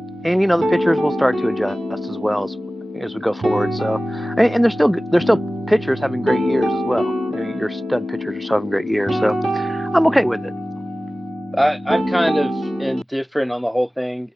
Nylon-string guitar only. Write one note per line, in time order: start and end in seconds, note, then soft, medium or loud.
0.62 0.93 A4 medium
0.97 1.28 G4 medium
1.33 1.68 F#4 medium
1.68 2.92 E4 medium
3.44 3.75 F#4 loud
3.79 5.51 G4 medium
6.27 6.58 A4 loud
6.62 6.93 G4 medium
6.98 7.28 F#4 medium
7.33 8.57 E4 medium
9.09 9.40 F#4 medium
9.44 11.16 G4 medium
11.90 12.22 A4 medium
12.27 12.62 G4 medium
12.62 12.97 F#4 medium
12.97 13.02 E4 medium